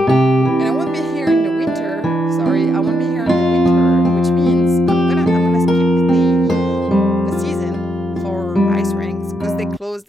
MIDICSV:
0, 0, Header, 1, 2, 480
1, 0, Start_track
1, 0, Tempo, 803213
1, 34, Time_signature, 4, 2, 24, 8
1, 3394, Tempo, 829876
1, 5762, End_track
2, 0, Start_track
2, 0, Title_t, "Steel-string acoustic guitar"
2, 0, Program_c, 0, 25
2, 0, Note_on_c, 0, 55, 50
2, 43, Note_on_c, 0, 48, 64
2, 56, Note_on_c, 0, 67, 77
2, 268, Note_off_c, 0, 55, 0
2, 271, Note_on_c, 0, 52, 52
2, 277, Note_off_c, 0, 48, 0
2, 516, Note_on_c, 0, 62, 41
2, 749, Note_off_c, 0, 62, 0
2, 758, Note_on_c, 0, 64, 72
2, 989, Note_off_c, 0, 64, 0
2, 998, Note_on_c, 0, 62, 60
2, 1210, Note_off_c, 0, 52, 0
2, 1217, Note_on_c, 0, 52, 58
2, 1233, Note_off_c, 0, 67, 0
2, 1468, Note_on_c, 0, 60, 40
2, 1707, Note_off_c, 0, 62, 0
2, 1715, Note_on_c, 0, 62, 40
2, 1912, Note_off_c, 0, 52, 0
2, 1920, Note_off_c, 0, 62, 0
2, 1949, Note_on_c, 0, 41, 66
2, 1968, Note_on_c, 0, 65, 77
2, 2184, Note_on_c, 0, 53, 54
2, 2418, Note_off_c, 0, 60, 0
2, 2421, Note_on_c, 0, 60, 43
2, 2664, Note_off_c, 0, 60, 0
2, 2667, Note_on_c, 0, 60, 39
2, 2914, Note_off_c, 0, 65, 0
2, 2917, Note_on_c, 0, 67, 75
2, 3141, Note_off_c, 0, 53, 0
2, 3143, Note_on_c, 0, 53, 53
2, 3148, Note_off_c, 0, 67, 0
2, 3151, Note_on_c, 0, 69, 72
2, 3391, Note_off_c, 0, 69, 0
2, 3394, Note_on_c, 0, 70, 78
2, 3622, Note_off_c, 0, 60, 0
2, 3629, Note_on_c, 0, 60, 40
2, 3837, Note_off_c, 0, 60, 0
2, 3858, Note_off_c, 0, 41, 0
2, 3865, Note_off_c, 0, 70, 0
2, 3865, Note_on_c, 0, 41, 63
2, 3867, Note_on_c, 0, 72, 84
2, 4103, Note_off_c, 0, 53, 0
2, 4105, Note_on_c, 0, 55, 52
2, 4344, Note_on_c, 0, 65, 37
2, 4584, Note_off_c, 0, 65, 0
2, 4586, Note_on_c, 0, 65, 37
2, 4827, Note_off_c, 0, 65, 0
2, 4829, Note_on_c, 0, 65, 37
2, 5054, Note_off_c, 0, 55, 0
2, 5057, Note_on_c, 0, 55, 55
2, 5067, Note_off_c, 0, 72, 0
2, 5541, Note_off_c, 0, 41, 0
2, 5548, Note_on_c, 0, 41, 47
2, 5762, Note_off_c, 0, 41, 0
2, 5762, Note_off_c, 0, 55, 0
2, 5762, Note_off_c, 0, 65, 0
2, 5762, End_track
0, 0, End_of_file